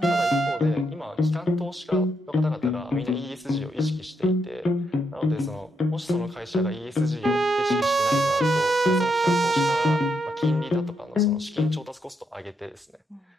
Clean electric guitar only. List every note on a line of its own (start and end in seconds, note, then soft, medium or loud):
0.03 0.19 F3 medium
0.32 0.48 C#3 medium
0.61 0.70 D#3 medium
0.77 0.93 C#3 medium
1.19 1.35 D#3 medium
1.47 1.63 F3 medium
1.92 2.08 F#3 medium
2.34 2.50 D#3 medium
2.63 2.79 B2 medium
2.92 3.01 C#3 medium
3.08 3.24 B2 medium
3.49 3.66 C#3 medium
3.79 3.95 D#3 medium
4.23 4.40 F#3 medium
4.65 4.82 F3 medium
4.94 5.10 C#3 medium
5.23 5.32 D#3 medium
5.39 5.55 C#3 medium
5.80 5.97 D#3 medium
6.09 6.26 F3 medium
6.55 6.71 F#3 medium
6.97 7.13 D#3 medium
7.25 7.42 B2 medium
7.70 7.87 B2 medium
8.12 8.28 C#3 medium
8.41 8.57 D#3 medium
8.86 9.02 F#3 medium
9.27 9.43 F3 medium
9.56 9.73 C#3 medium
9.85 9.94 D#3 medium
10.01 10.17 C#3 medium
10.43 10.59 D#3 medium
10.71 10.88 F3 medium
11.16 11.32 G#3 medium
11.58 11.74 D#3 medium